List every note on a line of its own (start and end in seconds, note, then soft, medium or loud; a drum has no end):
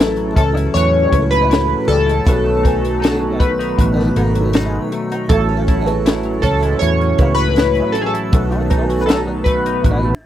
0.00 0.33 A1 loud
0.00 0.72 A2 medium
0.00 2.24 E3 medium
0.00 0.16 F#3 medium
0.00 0.36 F#3 medium
0.00 8.30 F#3 medium
0.00 10.15 A3 medium
0.00 0.34 C#4 medium
0.00 0.36 C#4 medium
0.00 2.24 C#4 medium
0.00 0.37 E4 medium
0.00 0.54 E4 medium
0.00 5.26 F#4 medium
0.00 0.33 A4 loud
0.00 0.37 A4 medium
0.00 snare loud
0.00 closed hi-hat medium
0.17 1.30 F#3 medium
0.17 closed hi-hat soft
0.35 0.67 C#2 medium
0.35 0.91 C#4 medium
0.35 0.51 A4 medium
0.35 0.74 A4 medium
0.35 0.73 C#5 medium
0.35 kick medium
0.35 closed hi-hat medium
0.55 1.11 E4 medium
0.55 closed hi-hat medium
0.74 1.05 E2 medium
0.74 2.26 A2 medium
0.74 1.88 F#3 medium
0.74 1.88 C#4 medium
0.74 1.89 E4 medium
0.74 1.89 B4 medium
0.74 1.33 C#5 loud
0.74 closed hi-hat medium
0.92 1.86 C#4 medium
1.12 1.73 C#2 loud
1.12 1.49 E4 medium
1.12 1.50 G#4 medium
1.12 1.49 B4 medium
1.12 kick medium
1.12 closed hi-hat medium
1.30 1.68 F#3 medium
1.30 1.90 B4 loud
1.30 closed hi-hat medium
1.50 2.05 E4 medium
1.50 2.06 A4 medium
1.50 2.05 C#5 medium
1.50 snare loud
1.50 closed hi-hat medium
1.68 2.81 F#3 medium
1.88 2.19 C#2 medium
1.88 2.34 C#4 medium
1.88 3.01 A4 loud
1.88 closed hi-hat medium
2.06 2.34 E4 medium
2.06 closed hi-hat medium
2.26 3.74 B1 loud
2.26 3.76 B2 medium
2.26 5.28 D#3 medium
2.26 3.39 A3 medium
2.26 5.28 B3 medium
2.26 3.40 D#4 medium
2.26 3.40 F#4 medium
2.26 2.64 A4 medium
2.26 3.41 B4 medium
2.26 2.64 C#5 medium
2.26 kick loud
2.26 closed hi-hat medium
2.44 3.39 A3 medium
2.63 2.99 D#4 medium
2.63 3.37 B4 medium
2.63 3.37 G#5 medium
2.63 kick medium
2.63 closed hi-hat medium
2.82 3.19 F#3 medium
2.82 closed hi-hat soft
3.00 3.58 D#4 medium
3.00 3.41 A4 medium
3.00 closed hi-hat medium
3.05 snare loud
3.20 4.35 F#3 medium
3.39 3.97 A3 medium
3.39 4.88 B4 medium
3.39 kick medium
3.39 closed hi-hat medium
3.59 4.15 D#4 medium
3.59 closed hi-hat medium
3.78 4.09 A1 medium
3.78 5.30 B2 medium
3.78 4.91 A3 medium
3.78 4.92 D#4 medium
3.78 4.92 F#4 medium
3.78 4.92 B4 medium
3.78 kick medium
3.78 closed hi-hat medium
3.97 4.92 A3 medium
3.97 snare soft
4.16 4.77 G#1 loud
4.16 4.53 D#4 medium
4.16 4.35 F#4 medium
4.16 4.34 A4 medium
4.16 closed hi-hat medium
4.35 4.74 F#3 medium
4.35 closed hi-hat medium
4.53 5.11 D#4 medium
4.53 snare loud
4.53 closed hi-hat medium
4.74 5.71 F#3 medium
4.92 5.49 A3 medium
4.92 closed hi-hat medium
5.12 5.38 D#4 medium
5.12 closed hi-hat medium
5.29 6.40 A1 loud
5.29 6.80 A2 medium
5.29 8.31 E3 medium
5.29 6.42 A3 medium
5.29 8.30 C#4 medium
5.29 6.43 E4 medium
5.29 6.43 F#4 medium
5.29 10.15 F#4 medium
5.29 6.41 A4 medium
5.29 6.44 C#5 medium
5.29 kick loud
5.29 closed hi-hat medium
5.49 6.42 C#4 medium
5.49 5.68 F#4 medium
5.49 5.67 A4 medium
5.68 6.04 E4 medium
5.68 kick medium
5.68 closed hi-hat medium
5.86 6.25 F#3 medium
5.86 6.05 G#4 medium
5.86 6.05 B4 medium
5.86 closed hi-hat medium
6.06 6.61 E4 medium
6.06 snare loud
6.06 closed hi-hat medium
6.23 7.39 F#3 medium
6.23 closed hi-hat soft
6.42 6.73 C#2 medium
6.42 6.99 C#4 medium
6.42 6.78 A4 loud
6.42 6.80 A4 medium
6.42 6.80 C#5 medium
6.42 kick medium
6.42 closed hi-hat medium
6.63 7.19 E4 medium
6.63 closed hi-hat medium
6.79 7.12 E2 loud
6.79 8.33 A2 medium
6.79 7.95 A3 medium
6.79 7.95 E4 medium
6.79 7.39 C#5 loud
6.79 closed hi-hat medium
6.83 7.95 F#4 medium
6.83 7.96 C#5 medium
7.00 7.93 C#4 medium
7.00 closed hi-hat soft
7.18 7.80 C#2 medium
7.18 7.56 E4 medium
7.18 7.56 G#4 medium
7.18 7.55 B4 medium
7.18 kick medium
7.18 closed hi-hat medium
7.35 7.95 B4 loud
7.35 closed hi-hat medium
7.39 7.75 F#3 medium
7.56 8.12 E4 medium
7.56 8.11 A4 medium
7.56 8.11 C#5 medium
7.56 snare loud
7.56 closed hi-hat medium
7.75 8.89 F#3 medium
7.75 closed hi-hat soft
7.92 8.40 C#4 medium
7.92 8.01 A4 loud
7.92 closed hi-hat medium
8.01 8.09 G#4 medium
8.06 9.05 A4 loud
8.14 8.41 E4 medium
8.14 closed hi-hat medium
8.32 9.81 B1 loud
8.32 9.84 B2 medium
8.32 10.15 D#3 medium
8.32 10.15 F#3 medium
8.32 9.46 A3 medium
8.32 10.15 B3 medium
8.32 9.46 D#4 medium
8.32 9.47 F#4 medium
8.32 8.70 A4 medium
8.32 9.47 B4 medium
8.32 8.70 C#5 medium
8.32 kick loud
8.32 closed hi-hat medium
8.52 9.47 A3 medium
8.52 closed hi-hat soft
8.70 9.08 D#4 medium
8.70 9.42 B4 medium
8.70 9.43 G#5 medium
8.70 kick medium
8.70 closed hi-hat medium
8.89 9.27 F#3 medium
8.89 closed hi-hat medium
9.01 9.09 B4 medium
9.06 9.65 D#4 medium
9.06 9.20 A4 medium
9.06 closed hi-hat medium
9.10 snare loud
9.27 10.15 F#3 medium
9.44 10.04 A3 medium
9.44 10.15 B4 medium
9.44 kick medium
9.44 closed hi-hat medium
9.66 10.15 D#4 medium
9.66 closed hi-hat medium
9.83 10.15 A1 medium
9.83 10.15 B2 medium
9.83 10.15 A3 medium
9.83 10.15 D#4 medium
9.83 10.15 F#4 medium
9.83 10.15 B4 medium
9.83 kick medium
9.83 closed hi-hat medium
10.04 10.15 A3 medium